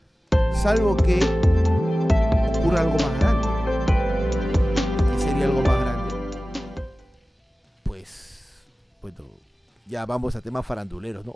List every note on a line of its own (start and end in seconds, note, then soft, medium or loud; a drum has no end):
0.32 0.96 A1 loud
0.32 3.84 E3 medium
0.32 3.84 G3 medium
0.32 3.84 A3 medium
0.32 3.84 C4 medium
0.32 3.84 G4 medium
0.32 2.08 G4 medium
0.32 2.30 C5 medium
0.32 3.84 C5 medium
0.32 1.65 A5 loud
0.32 kick loud
0.32 closed hi-hat medium
0.54 1.86 G5 medium
0.77 2.10 C5 medium
0.77 closed hi-hat medium
0.99 1.41 A1 loud
0.99 2.32 A4 medium
0.99 kick loud
0.99 closed hi-hat medium
1.21 2.54 G4 medium
1.21 3.41 A4 loud
1.21 snare loud
1.21 closed hi-hat medium
1.43 1.78 E2 loud
1.43 2.77 C4 medium
1.43 kick loud
1.43 closed hi-hat medium
1.65 2.09 A5 medium
1.65 closed hi-hat medium
1.76 2.08 E3 loud
1.88 2.31 G5 medium
2.10 2.31 A1 loud
2.10 3.86 A4 medium
2.10 3.82 E5 medium
2.10 3.42 A5 loud
2.10 kick loud
2.10 closed hi-hat medium
2.32 3.17 A1 loud
2.32 3.64 G5 medium
2.32 kick medium
2.54 3.88 C5 medium
2.54 closed hi-hat medium
2.77 3.88 A4 loud
2.77 closed hi-hat medium
2.99 3.88 G4 medium
2.99 snare loud
2.99 closed hi-hat medium
3.21 3.85 A1 loud
3.21 3.88 C4 medium
3.21 5.06 D5 medium
3.21 kick loud
3.21 closed hi-hat medium
3.43 3.88 A5 loud
3.43 closed hi-hat medium
3.65 3.94 C5 medium
3.65 3.87 G5 medium
3.88 4.23 G1 loud
3.88 7.40 F3 medium
3.88 7.40 G3 medium
3.88 7.40 B3 medium
3.88 7.40 D4 medium
3.88 7.40 F4 medium
3.88 7.40 G4 medium
3.88 7.40 B4 medium
3.88 5.93 B4 loud
3.88 5.20 G5 loud
3.88 kick loud
3.88 closed hi-hat medium
4.10 5.42 F5 medium
4.21 4.39 B1 medium
4.32 5.66 B4 medium
4.32 closed hi-hat medium
4.38 4.54 G1 loud
4.54 4.97 G1 loud
4.54 5.88 G4 loud
4.54 kick loud
4.54 closed hi-hat medium
4.76 6.10 F4 medium
4.76 7.12 G4 medium
4.76 snare loud
4.76 closed hi-hat medium
4.99 5.63 G1 loud
4.99 6.32 B3 medium
4.99 kick loud
4.99 closed hi-hat medium
5.21 5.64 G5 medium
5.21 closed hi-hat medium
5.43 5.86 F5 medium
5.65 6.73 G1 loud
5.65 7.50 D5 loud
5.65 6.98 G5 loud
5.65 kick loud
5.65 closed hi-hat medium
5.88 7.20 F5 medium
6.10 7.43 B4 medium
6.10 closed hi-hat medium
6.32 7.43 G4 medium
6.32 closed hi-hat medium
6.54 7.44 F4 medium
6.54 snare loud
6.54 closed hi-hat medium
6.77 7.12 G1 loud
6.77 7.44 B3 medium
6.77 7.05 C5 medium
6.77 kick loud
6.77 closed hi-hat medium
6.99 7.20 B4 medium
6.99 7.43 G5 medium
6.99 closed hi-hat medium
7.10 7.28 F1 loud
7.21 9.26 B4 medium
7.21 7.43 F5 medium
7.27 7.43 G1 medium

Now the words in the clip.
Salvo que ocurra algo más grande. ¿Y qué sería algo más grande? Pues, bueno, ya vamos a temas faranduleros, ¿no?